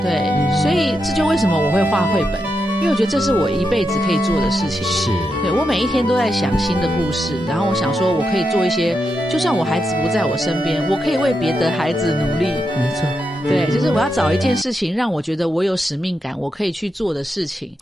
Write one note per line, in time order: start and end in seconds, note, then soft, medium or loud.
0.00 1.68 G2 soft
0.00 1.68 G2 medium
0.00 1.00 B4 medium
0.00 0.75 F#5 medium
0.04 0.17 B4 soft
0.16 0.29 D4 soft
0.28 0.41 B3 soft
0.40 0.53 B4 soft
0.52 0.65 D4 soft
0.64 0.76 C4 soft
0.75 0.88 B4 soft
0.75 0.99 E5 medium
0.87 1.00 D4 soft
0.99 1.13 B4 soft
0.99 2.45 E5 medium
0.99 1.25 G5 medium
1.12 1.24 C5 soft
1.23 1.37 B4 soft
1.23 1.50 A5 medium
1.37 1.49 D4 soft
1.48 1.61 B4 soft
1.48 1.70 B5 medium
1.61 1.73 D4 soft
1.71 2.39 G2 medium
1.71 2.40 G2 medium
1.71 1.98 G5 medium
1.85 1.97 D5 soft
1.96 2.09 B4 soft
1.96 2.19 B5 medium
2.09 2.20 A4 soft
2.20 2.33 B4 soft
2.20 2.26 D6 medium
2.34 2.45 D5 soft
2.43 3.14 G3 medium
2.43 3.12 G3 medium
2.43 2.57 B4 soft
2.43 3.17 D5 medium
2.43 2.67 B5 medium
2.57 2.68 C#5 soft
2.68 2.80 B4 soft
2.68 2.90 C#6 medium
2.81 2.93 D5 soft
2.91 3.05 B4 soft
2.91 2.97 D6 medium
3.04 3.16 E4 soft
3.15 3.86 G2 medium
3.15 3.84 G2 medium
3.15 3.90 C#5 medium
3.15 3.42 E6 medium
3.28 3.41 C#5 soft
3.41 3.53 A4 soft
3.52 3.64 G4 soft
3.64 3.76 A4 soft
3.64 3.70 D6 medium
3.76 3.89 C#5 soft
3.87 4.61 G3 medium
3.87 4.56 G3 medium
3.87 4.01 A4 soft
3.87 4.60 E5 medium
3.87 4.38 C#6 medium
4.01 4.12 B4 soft
4.12 4.24 A4 soft
4.24 4.36 C#5 soft
4.36 4.49 A4 soft
4.36 4.58 B5 medium
4.49 4.60 E4 soft
4.59 5.27 F#2 soft
4.59 5.31 F#2 medium
4.59 5.30 D5 medium
4.59 4.65 A5 medium
4.72 4.84 D5 soft
4.84 4.96 A4 soft
4.84 5.09 C#6 medium
4.96 5.07 G4 soft
5.07 5.20 A4 soft
5.07 5.33 B5 medium
5.21 5.32 D5 soft
5.31 6.05 D2 medium
5.31 5.99 D2 medium
5.31 6.04 A4 medium
5.31 5.44 A4 soft
5.31 5.55 C#6 medium
5.44 5.56 B4 soft
5.54 5.68 A4 soft
5.54 5.78 D6 medium
5.69 5.80 D5 soft
5.79 5.92 A4 soft
5.79 6.03 C#6 medium
5.93 6.04 F#4 soft
6.03 6.76 G2 medium
6.03 6.71 G2 medium
6.03 7.48 B4 medium
6.03 6.29 B5 medium
6.16 6.28 D5 soft
6.28 6.40 G4 soft
6.28 6.51 G5 medium
6.40 6.51 F#4 soft
6.51 6.64 G4 medium
6.51 6.74 A5 medium
6.64 6.76 D5 soft
6.74 7.46 E2 medium
6.74 7.43 E2 medium
6.74 6.87 G4 soft
6.74 6.98 G5 medium
6.87 6.99 A4 soft
6.99 7.11 G4 medium
7.11 7.23 D5 soft
7.24 7.36 G4 soft
7.36 7.47 E4 soft
7.47 8.18 A2 medium
7.47 8.16 A2 medium
7.47 8.21 C#5 medium
7.47 7.54 A5 medium
7.61 7.72 E4 soft
7.71 7.84 C#4 soft
7.71 7.83 C#6 medium
7.84 7.96 B3 soft
7.84 7.95 B5 medium
7.96 8.08 E4 soft
7.96 8.19 A5 medium
8.08 8.20 C#4 soft
8.19 8.90 A3 medium
8.19 8.88 A3 medium
8.19 8.32 E4 soft
8.19 8.93 E5 medium
8.19 8.47 G5 medium
8.33 8.44 F#4 soft
8.44 8.56 E4 soft
8.44 8.70 F#5 medium
8.56 8.68 C#4 soft
8.68 8.81 E4 soft
8.68 8.91 E5 medium
8.81 8.92 C#4 soft
8.91 9.67 B2 medium
8.91 9.62 B2 medium
8.91 9.15 D5 medium
8.91 9.65 D5 medium
9.06 9.18 G4 soft
9.16 9.30 D4 soft
9.16 9.42 E5 medium
9.29 9.41 C#4 soft
9.40 9.54 D4 soft
9.40 9.64 F#5 medium
9.53 9.66 G4 soft
9.65 10.40 A2 medium
9.65 10.37 A2 soft
9.65 10.42 E5 medium
9.65 9.90 G5 medium
9.80 9.92 A4 soft
9.89 10.04 E4 soft
9.89 10.16 F#5 medium
10.04 10.16 D4 soft
10.14 10.29 E4 soft
10.14 10.41 E5 medium
10.29 10.41 A4 soft
10.39 11.15 D3 medium
10.39 11.13 D3 soft
10.39 10.49 D5 medium
10.39 11.11 F#5 medium
10.48 10.59 E5 medium
10.54 10.67 A4 soft
10.54 10.66 D5 medium
10.64 10.79 F#4 soft
10.64 10.74 E5 medium
10.73 10.82 D5 medium
10.80 10.92 E4 soft
10.80 10.90 E5 medium
10.88 10.98 D5 medium
10.92 11.05 F#4 soft
10.97 11.08 E5 medium
11.04 11.17 A4 soft
11.04 11.16 D5 medium
11.14 11.90 B2 medium
11.14 11.88 B2 soft
11.14 11.30 F#4 soft
11.14 11.24 E5 medium
11.14 11.24 F#5 medium
11.23 11.33 D5 medium
11.30 11.42 G4 soft
11.30 11.42 E5 medium
11.40 11.55 F#4 soft
11.40 11.50 D5 medium
11.40 11.66 G5 medium
11.48 11.58 E5 medium
11.55 11.68 A4 soft
11.55 11.66 D5 medium
11.65 11.80 F#4 soft
11.65 11.75 E5 medium
11.65 11.75 A5 medium
11.73 11.83 D5 medium
11.80 11.93 D4 soft
11.80 11.93 E5 soft
11.91 12.67 A2 medium
11.91 12.64 A2 soft
11.91 12.06 A3 soft
11.91 12.01 D5 medium
11.91 12.42 F#5 medium
12.00 12.10 E5 medium
12.05 12.18 A4 soft
12.05 12.19 D5 medium
12.18 12.31 F#4 soft
12.18 12.28 E5 medium
12.26 12.35 D5 medium
12.31 12.43 E4 soft
12.31 12.45 E5 soft
12.43 12.56 F#4 soft
12.43 13.20 D5 medium
12.43 12.68 G5 medium
12.55 12.68 A4 soft
12.68 13.39 C#3 soft
12.68 13.42 C#3 medium
12.68 12.81 F#4 soft
12.68 13.20 A5 medium
12.81 12.94 G4 soft
12.94 13.07 F#4 soft
13.06 13.20 A4 soft
13.19 13.32 F#4 soft
13.19 13.44 B5 medium
13.32 13.44 D4 soft
13.43 13.66 D3 medium
13.43 13.84 A4 medium
13.43 13.79 A4 medium
13.57 13.69 A4 soft
13.67 13.75 B2 medium
13.67 13.91 B2 medium
13.67 13.82 D4 soft
13.82 13.94 F#4 soft
13.82 13.96 B4 medium
13.92 14.00 G2 medium
13.92 14.16 G2 soft
13.92 14.07 D4 soft
13.92 14.19 C#5 medium
13.92 14.18 C#5 medium
14.06 14.18 C#4 soft
14.17 14.43 F#2 medium
14.17 14.41 F#2 medium
14.17 14.31 D4 soft
14.17 14.41 D5 medium
14.17 14.45 D5 medium
14.31 14.43 C#4 soft
14.42 14.62 G2 medium
14.42 14.55 D4 soft
14.42 14.62 G5 medium
14.55 14.62 F#4 soft